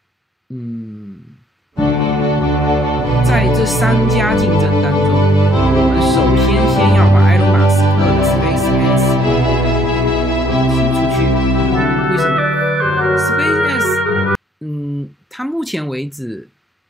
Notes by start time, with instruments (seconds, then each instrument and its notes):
1.78 double bass section D2, cello section D3, timpani D3, harp D3, viola section D4, violin section F#4 A4
1.99 harp A3, viola section D4, violin section F#4 A4
2.20 viola section D4, violin section F#4 A4, harp F#4
2.41 double bass section D2, cello section D3, viola section D4, violin section F#4 A4, harp D5
2.62 viola section D4, violin section F#4 A4, harp F#5
2.83 viola section D4, violin section F#4 A4, harp D5
3.04 double bass section B1, cello section B2, harp B2, viola section D4, violin section A4 B4
3.25 harp F#3, viola section D4, violin section A4 B4
3.45 viola section D4, harp D4, violin section A4 B4
3.66 double bass section B1, cello section B2, viola section D4, violin section A4 B4, harp A4
3.86 viola section D4, violin section A4 B4, harp D5
4.06 viola section D4, violin section A4 B4, harp A4
4.28 double bass section G1, cello section G2, harp G2, viola section D4, violin section A4 B4
4.48 harp D3, viola section D4, violin section A4 B4
4.69 viola section D4, harp D4, violin section A4 B4
4.90 double bass section G1, cello section G2, viola section D4, harp A4, violin section A4 B4
5.11 viola section D4, violin section A4 B4, harp D5
5.32 viola section D4, harp A4, violin section A4 B4
5.52 double bass section C2, cello section C3, harp C3, viola section E4, violin section G4 C5
5.73 harp C4, viola section E4, violin section G4 C5
5.92 viola section E4, harp E4, violin section G4 C5
6.13 double bass section C2, cello section C3, viola section E4, violin section G4 C5, harp G4
6.34 viola section E4, violin section G4 C5, harp E5
6.54 viola section E4, violin section G4 C5, harp G4
6.74 double bass section G1, cello section G2, harp G2, viola section D4, violin section G4 B4
6.96 harp D3, viola section D4, violin section G4 B4
7.15 harp D4, viola section D4, violin section G4 B4
7.35 double bass section G1, cello section G2, viola section D4, violin section G4 B4, harp G4
7.56 viola section D4, violin section G4 B4, harp D5
7.76 viola section D4, violin section G4 B4, harp G4
7.98 double bass section C2, cello section C3, harp C3, viola section E4, violin section G4 D5
8.18 harp C4, viola section E4, violin section G4 D5
8.38 harp E4, viola section E4, violin section G4 D5
8.60 double bass section C2, cello section C3, viola section E4, violin section G4 D5, harp G4
8.81 viola section E4, violin section G4 D5, harp E5
9.01 viola section E4, violin section G4 D5, harp G4
9.21 double bass section B1, cello section B2, harp B2, viola section E4, violin section G#4 E5
9.42 harp B3, viola section E4, violin section G#4 E5
9.63 viola section E4, harp E4, violin section G#4 E5
9.85 double bass section B1, cello section B2, viola section E4, violin section G#4 E5, harp G#4
10.05 viola section E4, violin section G#4 E5, harp E5
10.27 viola section E4, violin section G#4 E5, harp G#4
10.48 double bass section C2, harp C3, cello section C3, viola section E4, violin section G4 E5
10.69 harp C4, viola section E4, violin section G4 E5
10.90 viola section E4, harp E4, violin section G4 E5
11.11 double bass section C2, cello section C3, viola section E4, violin section G4 E5, harp G4
11.32 viola section E4, violin section G4 E5, harp E5
11.54 viola section E4, violin section G4 E5, harp G4
11.58 harp D3
11.63 harp F#3
11.67 harp F#4
11.72 oboe A4, harp D5
11.76 clarinet D4, flute F#6
11.98 clarinet G4
12.17 clarinet B4, oboe E5
12.38 oboe D5, clarinet D5
12.61 clarinet B4
12.81 harp F#2, clarinet G4, oboe C5
12.88 harp A#3
12.92 harp F#4
12.97 clarinet F#4, oboe A#4, harp C#5
13.21 clarinet A#4
13.44 clarinet G#4
13.64 clarinet A#4
13.84 clarinet F#4
14.05 harp G2, clarinet G#4
14.12 harp G3
14.17 harp D4
14.21 clarinet G4, harp B4, oboe B4
14.26 flute D6